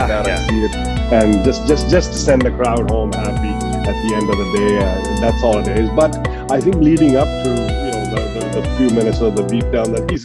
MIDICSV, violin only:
0, 0, Header, 1, 2, 480
1, 0, Start_track
1, 0, Key_signature, 2, "minor"
1, 0, Tempo, 480000
1, 967, Time_signature, 4, 2, 24, 8
1, 10155, End_track
2, 0, Start_track
2, 0, Title_t, "Violin"
2, 0, Program_c, 0, 40
2, 4, Note_on_c, 0, 78, 96
2, 248, Note_on_c, 0, 79, 106
2, 263, Note_off_c, 0, 78, 0
2, 484, Note_on_c, 0, 81, 104
2, 499, Note_off_c, 0, 79, 0
2, 723, Note_on_c, 0, 78, 98
2, 738, Note_off_c, 0, 81, 0
2, 968, Note_on_c, 0, 76, 108
2, 984, Note_off_c, 0, 78, 0
2, 1694, Note_on_c, 0, 74, 89
2, 1709, Note_off_c, 0, 76, 0
2, 2171, Note_off_c, 0, 74, 0
2, 3122, Note_on_c, 0, 78, 95
2, 3842, Note_on_c, 0, 81, 98
2, 3857, Note_off_c, 0, 78, 0
2, 4081, Note_on_c, 0, 83, 101
2, 4096, Note_off_c, 0, 81, 0
2, 4324, Note_on_c, 0, 85, 104
2, 4339, Note_off_c, 0, 83, 0
2, 4567, Note_on_c, 0, 83, 106
2, 4582, Note_off_c, 0, 85, 0
2, 4806, Note_on_c, 0, 81, 108
2, 4821, Note_off_c, 0, 83, 0
2, 5526, Note_on_c, 0, 78, 89
2, 5541, Note_off_c, 0, 81, 0
2, 6007, Note_off_c, 0, 78, 0
2, 6970, Note_on_c, 0, 76, 109
2, 7695, Note_on_c, 0, 78, 112
2, 7710, Note_off_c, 0, 76, 0
2, 8165, Note_off_c, 0, 78, 0
2, 8171, Note_on_c, 0, 76, 95
2, 8412, Note_on_c, 0, 73, 91
2, 8427, Note_off_c, 0, 76, 0
2, 8650, Note_on_c, 0, 74, 102
2, 8665, Note_off_c, 0, 73, 0
2, 8895, Note_on_c, 0, 76, 89
2, 8910, Note_off_c, 0, 74, 0
2, 9371, Note_off_c, 0, 76, 0
2, 10155, End_track
0, 0, End_of_file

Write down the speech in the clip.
like that. Yeah. I see it and just just just to send the crowd home happy at the end of the day uh, that's all it is but i think leading up to you know the the, the few minutes of the beatdown that he's